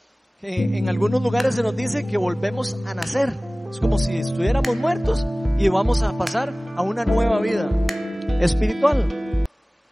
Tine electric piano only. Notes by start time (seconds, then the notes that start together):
0.57 A2 G3 C4 B4
3.81 C3 A3 E4 D5
7.06 G3 D4 F4 A4 B4 E5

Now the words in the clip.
en algunos lugares se nos dice que volvemos a nacer. Es como si estuviéramos muertos y vamos a pasar a una nueva vida espiritual.